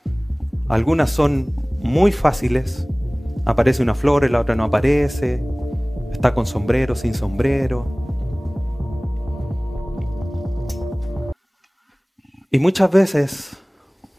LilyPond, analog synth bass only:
\new Staff \with { instrumentName = "Analog synth bass" } { \clef bass \time 4/4 \key d \minor \tempo 4 = 127 r8 d,16 d,16 r8 e,16 e,16 r8 d,16 d,16 r8 d,16 d,16 | r8 d,,16 d,,16 r8 f,16 f,16 r8 d,16 d,16 r8 d,16 d,16 | r8 d,16 d,16 r8 e,16 e,16 r8 d,16 d,16 r8 d,16 d,16 | r8 d,,16 d,,16 r8 f,16 f,16 r8 d,16 d,16 r8 d,16 d,16 |
r8 d,16 d,16 r8 e,16 e,16 r8 d,16 d,16 r8 d,16 d,16 | r8 d,,16 d,,16 r8 f,16 f,16 r8 d,16 d,16 r8 d,16 d,16 | }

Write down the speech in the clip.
Algunas son muy fáciles. Aparece una flor y la otra no aparece. Está con sombrero, sin sombrero. Y muchas veces